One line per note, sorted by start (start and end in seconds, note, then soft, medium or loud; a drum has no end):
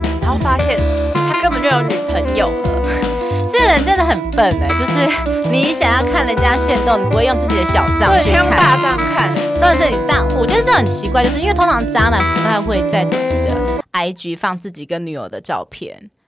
0.00 0.17 D2 loud
0.00 0.74 E3 medium
0.00 0.41 E4 medium
0.00 0.74 E4 medium
0.00 0.18 E4 medium
0.00 0.75 G4 medium
0.00 0.75 B4 medium
0.04 snare medium
0.04 closed hi-hat medium
0.22 0.38 E2 medium
0.22 0.36 G4 medium
0.22 kick medium
0.22 closed hi-hat medium
0.40 0.55 E4 medium
0.40 kick medium
0.40 closed hi-hat medium
0.50 0.66 E2 medium
0.59 1.11 D4 medium
0.59 0.73 D4 medium
0.59 kick medium
0.59 closed hi-hat medium
0.77 1.10 D2 loud
0.77 1.06 E4 medium
0.77 kick medium
0.77 closed hi-hat medium
0.77 crash medium
0.97 closed hi-hat medium
1.15 1.31 D3 medium
1.15 1.29 F4 medium
1.15 1.33 F4 medium
1.15 snare medium
1.15 closed hi-hat medium
1.33 1.48 E4 medium
1.33 1.42 F4 medium
1.33 closed hi-hat medium
1.43 1.59 A1 medium
1.51 1.66 D4 medium
1.51 1.90 E4 medium
1.51 snare soft
1.51 closed hi-hat medium
1.71 1.87 D3 medium
1.71 1.99 F4 medium
1.71 closed hi-hat medium
1.89 2.26 D4 medium
1.89 snare medium
1.89 closed hi-hat medium
2.08 2.33 D2 medium
2.08 2.23 E4 medium
2.08 closed hi-hat medium
2.25 2.46 C4 medium
2.25 2.41 D4 medium
2.25 closed hi-hat medium
2.37 2.53 A1 medium
2.44 3.94 B3 medium
2.44 2.60 E4 medium
2.44 closed hi-hat medium
2.64 2.97 C2 medium
2.64 2.78 F4 medium
2.64 kick medium
2.64 closed hi-hat medium
2.83 3.11 D4 medium
2.83 closed hi-hat medium
3.02 3.18 A1 medium
3.02 snare loud
3.02 closed hi-hat medium
3.21 3.49 F4 medium
3.21 closed hi-hat soft
3.31 3.46 G2 loud
3.40 closed hi-hat medium
3.58 3.90 C2 medium
3.58 3.72 E4 medium
3.58 snare soft
3.58 closed hi-hat medium
3.77 3.91 D4 medium
3.77 snare loud
3.77 closed hi-hat medium
3.95 4.12 D2 medium
3.95 4.10 F4 medium
3.95 closed hi-hat medium
4.13 4.28 E4 medium
4.13 closed hi-hat medium
4.25 4.40 A1 loud
4.32 4.47 D4 medium
4.32 closed hi-hat medium
4.51 4.83 E2 loud
4.51 4.80 E4 medium
4.51 kick medium
4.51 closed hi-hat medium
4.69 5.27 E4 medium
4.69 closed hi-hat medium
4.88 5.05 E3 medium
4.88 5.03 F4 medium
4.88 snare medium
4.88 closed hi-hat medium
5.07 5.21 E4 medium
5.07 closed hi-hat soft
5.17 5.33 B1 medium
5.26 5.65 D4 medium
5.26 5.40 D4 medium
5.26 closed hi-hat medium
5.44 5.61 E3 medium
5.44 5.73 E4 medium
5.44 snare soft
5.44 closed hi-hat medium
5.63 5.99 C4 medium
5.63 snare medium
5.63 closed hi-hat medium
5.82 6.06 E2 medium
5.82 5.96 E4 medium
5.82 closed hi-hat medium
6.00 6.35 B3 medium
6.00 6.15 D4 medium
6.00 closed hi-hat medium
6.10 6.26 B1 medium
6.19 6.33 E4 medium
6.19 closed hi-hat soft
6.37 6.70 D2 medium
6.37 7.08 B3 loud
6.37 6.52 G4 medium
6.37 kick loud
6.37 closed hi-hat medium
6.56 6.85 E4 medium
6.56 closed hi-hat medium
6.75 6.92 B1 medium
6.75 snare medium
6.75 closed hi-hat medium
6.94 7.22 G4 medium
6.94 closed hi-hat soft
7.04 7.20 A2 loud
7.11 7.50 D4 medium
7.11 kick loud
7.11 closed hi-hat medium
7.31 7.64 D2 medium
7.31 7.45 F4 medium
7.31 closed hi-hat medium
7.48 8.06 E4 medium
7.48 7.64 E4 medium
7.48 snare loud
7.48 closed hi-hat medium
7.69 7.85 E2 medium
7.69 7.83 G4 medium
7.69 kick medium
7.69 closed hi-hat medium
7.88 8.05 E2 medium
7.88 8.02 E4 medium
7.88 kick medium
7.88 closed hi-hat medium
8.04 8.23 D2 medium
8.04 8.59 D4 medium
8.04 8.20 D4 medium
8.04 kick medium
8.04 closed hi-hat medium
8.25 8.57 D2 medium
8.25 10.08 D3 medium
8.25 10.09 F3 soft
8.25 10.09 D4 medium
8.25 8.53 E4 medium
8.25 10.09 E5 medium
8.25 kick medium
8.25 closed hi-hat medium
8.44 closed hi-hat medium
8.60 8.79 D3 medium
8.60 8.96 F4 loud
8.60 8.76 F4 medium
8.60 snare medium
8.60 closed hi-hat medium
8.81 8.95 E4 medium
8.81 closed hi-hat medium
8.91 9.07 A1 medium
8.98 9.14 D4 medium
8.98 9.36 E4 medium
8.98 closed hi-hat medium
9.18 9.35 D3 medium
9.18 9.46 F4 medium
9.18 closed hi-hat medium
9.35 9.72 D4 medium
9.35 snare loud
9.35 closed hi-hat medium
9.55 9.80 D2 medium
9.55 9.69 E4 medium
9.55 closed hi-hat medium
9.73 9.91 C4 medium
9.73 9.88 D4 medium
9.73 closed hi-hat medium
9.84 10.00 A1 medium
9.92 11.38 B3 medium
9.92 10.07 E4 medium
9.92 closed hi-hat medium
10.11 10.44 C2 medium
10.11 11.95 D3 medium
10.11 11.95 D4 medium
10.11 10.26 F4 medium
10.11 11.96 F4 medium
10.11 11.96 E5 medium
10.11 kick loud
10.11 closed hi-hat medium
10.30 10.58 D4 medium
10.30 closed hi-hat medium
10.49 10.65 A1 medium
10.49 snare medium
10.49 closed hi-hat medium
10.67 10.95 F4 medium
10.67 closed hi-hat medium
10.77 10.93 G2 medium
10.86 closed hi-hat medium
11.05 11.37 C2 medium
11.05 11.19 E4 medium
11.05 closed hi-hat medium
11.23 11.38 D4 medium
11.23 snare loud
11.23 closed hi-hat medium
11.42 11.59 D2 loud
11.42 11.57 F4 medium
11.42 closed hi-hat medium
11.61 11.76 E4 medium
11.61 closed hi-hat medium
11.70 11.87 A1 medium
11.80 11.94 D4 medium
11.80 closed hi-hat medium
11.98 12.31 E2 loud
11.98 13.81 E3 medium
11.98 12.27 E4 medium
11.98 13.81 E4 medium
11.98 13.81 G4 medium
11.98 13.81 B4 medium
11.98 kick medium
11.98 closed hi-hat medium
12.18 12.54 E4 loud
12.18 closed hi-hat medium
12.36 12.53 E3 medium
12.36 12.50 F4 medium
12.36 snare loud
12.36 closed hi-hat medium
12.55 12.69 E4 medium
12.55 snare soft
12.55 closed hi-hat soft
12.65 12.81 B1 medium
12.74 12.88 D4 medium
12.74 13.09 D4 medium
12.74 closed hi-hat medium
12.93 13.09 E3 loud
12.93 13.21 E4 medium
12.93 closed hi-hat medium
13.12 13.52 C4 medium
13.12 snare loud
13.12 closed hi-hat medium
13.30 13.54 E2 medium
13.30 13.44 E4 medium
13.30 closed hi-hat medium
13.49 13.77 B3 medium
13.49 13.63 D4 medium
13.49 closed hi-hat medium
13.58 13.74 B1 medium
13.68 13.81 E4 medium
13.68 closed hi-hat medium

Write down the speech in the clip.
然后发现他根本就有女朋友了。嗯、这个人真的很笨哎，就是你想要看人家限动，你不会用自己的小账去看，对，你用大账看。但是你大，我觉得这很奇怪，就是因为通常渣男不太会在自己的 IG 放自己跟女友的照片。